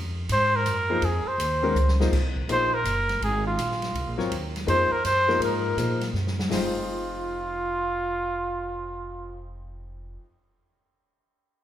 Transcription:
Already playing: F2
0.29 G#2 C5, hi-hat pedal, ride
0.56 A#4
0.66 F#2, hi-hat pedal, ride
0.89 F3 A#3 D#4 G#4 C5
1.02 F2 G#4, ride
1.26 C5, muted upright bass stroke
1.38 D#2, hi-hat pedal, ride
1.63 D#3 G#3 C#4 F#4 A#4
1.75 C#2, hi-hat pedal
1.88 snare
2.00 F3 A#3 D#4 G#4 C5, snare
2.12 C2, kick, snare, crash
2.36 kick
2.48 A#1 F3 A#3 D#4 G#4 C5, hi-hat pedal, ride
2.74 A#4
2.84 F#1, hi-hat pedal, ride
3.09 snare, ride
3.21 G#1 G#4, ride
3.47 F4
3.57 A#1, hi-hat pedal, ride
3.71 snare
3.82 snare, ride
3.94 C2, ride
4.07 A#1
4.18 G#1 F#3 C4 F4 A#4 C#5, snare
4.31 D#2, ride
4.56 snare, ride
4.67 F2 F3 A#3 D#4 G#4 C5, hi-hat pedal, ride
4.92 A#4, muted upright bass stroke
5.04 F#2 C5, hi-hat pedal, ride
5.28 F3 A#3 D#4 G#4 A#4, snare
5.39 G#2, ride
5.44 A#4
5.77 A#2 F3 A#3 D#4 G#4 C5, hi-hat pedal, ride
6.01 snare, ride
6.13 F#2, snare
6.27 snare
6.39 snare
6.49 F1 F2 F3 D#4 G#4 C5, snare, open hi-hat
6.53 F4

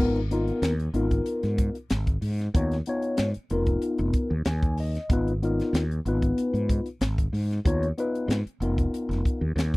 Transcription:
Already playing: B3
0.00 G#1 D#4 F4 A#4
0.16 closed hi-hat
0.31 B3 D#4 F4 A#4, closed hi-hat
0.48 closed hi-hat
0.62 D#2, snare, closed hi-hat
0.80 closed hi-hat
0.94 G#1 B3 D#4 F4 A#4, closed hi-hat
1.11 kick, closed hi-hat
1.26 closed hi-hat
1.43 G#2, snare, closed hi-hat
1.58 kick, closed hi-hat
1.75 closed hi-hat
1.90 G#1, snare, closed hi-hat
2.07 kick, closed hi-hat
2.22 G#2, open hi-hat
2.39 snare, closed hi-hat
2.54 D#2 B3 D#4 F4 C#5, kick, closed hi-hat
2.71 snare, closed hi-hat
2.86 B3 D#4 F4 C#5, closed hi-hat
3.02 closed hi-hat
3.17 G#2, snare, closed hi-hat
3.34 muted fretless electric bass stroke, closed hi-hat
3.50 F1 B3 D#4 F4 A#4, closed hi-hat
3.66 kick, closed hi-hat
3.82 closed hi-hat
3.98 F1, closed hi-hat
4.13 kick, closed hi-hat
4.31 D#2
4.45 D#2 G#5, snare, closed hi-hat
4.62 kick, closed hi-hat
4.78 D#5, open hi-hat
4.95 snare, closed hi-hat
5.09 G#1 B3 D#4 F4 B4, kick, closed hi-hat
5.28 closed hi-hat
5.43 B3 D#4 F4 A#4, closed hi-hat
5.60 snare, closed hi-hat
5.73 D#2, snare, closed hi-hat
5.91 closed hi-hat
6.05 G#1 B3 D#4 F4 B4, closed hi-hat
6.22 kick, closed hi-hat
6.38 closed hi-hat
6.54 G#2, closed hi-hat
6.69 kick, closed hi-hat
6.86 closed hi-hat
7.01 G#1, snare, closed hi-hat
7.18 kick, closed hi-hat
7.33 G#2, open hi-hat
7.51 snare, closed hi-hat
7.65 D#2 B3 D#4 F4 C#5, kick, closed hi-hat
7.83 closed hi-hat
7.98 B3 D#4 F4 B4, closed hi-hat
8.15 closed hi-hat
8.28 G#2, snare, closed hi-hat
8.46 muted fretless electric bass stroke, closed hi-hat
8.60 F1 B3 D#4 F4 A#4, closed hi-hat
8.78 kick, closed hi-hat
8.94 closed hi-hat
9.09 F1, snare, closed hi-hat
9.25 kick, closed hi-hat
9.41 D#2
9.56 D#2, snare, closed hi-hat

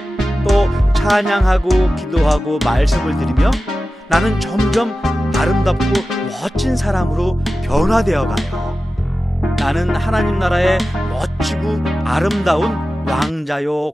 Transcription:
Already playing: G#3 D#4 F4
0.18 C2 G#3 D#4 F4
0.49 F1 G#3 D#4 F4, kick, closed hi-hat
0.79 kick
0.94 G1 G#3 D#4 F4
1.10 snare, closed hi-hat
1.25 G#3 D#4 F4
1.40 kick
1.70 D#2 G3 C#4 D#4, kick, closed hi-hat
2.16 F2 G3 C#4 D#4, kick
2.31 closed hi-hat
2.61 A#1 G3 C#4 D#4, snare
2.76 kick
2.92 D#2 G3 C#4 D#4, closed hi-hat
3.37 F2 G3 C#4 D#4, kick
3.52 snare, closed hi-hat
3.67 G3 C#4 D#4
4.13 G#1 G#3 C4 G4, closed hi-hat
4.58 C2 G#3 C4 G4
4.74 snare, closed hi-hat
5.03 D#2 G#3 C4 G4
5.34 G#1 G#3 C4 G4, closed hi-hat
5.79 A#1 G#3 C4 G4
5.95 cross-stick, snare, closed hi-hat
6.09 G#3 C4 G4
6.55 F1 G#3 D#4 F4
7.00 G#3 D#4 F4
7.46 G#3 D#4 F4, snare
7.76 G#3 D#4 F4
8.22 G#3 D#4 F4
8.37 snare
8.52 G#3 D#4 F4
8.98 F1
9.43 G#3 D#4 F4
9.58 snare
9.88 G#3 D#4 F4
10.18 G#3 D#4 F4
10.64 G#3 D#4 F4
10.80 snare
10.94 G#3 D#4 F4
11.39 D#2 G3 C#4 D#4
11.85 G3 C#4 D#4
12.31 G3 C#4 D#4, snare
12.61 G3 C#4 D#4
13.06 G3 C#4 D#4
13.22 snare

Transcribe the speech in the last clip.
또 찬양하고 기도하고 말씀을 들으며 나는 점점 아름답고 멋진 사람으로 변화되어 가요. 나는 하나님 나라의 멋지고 아름다운 왕자요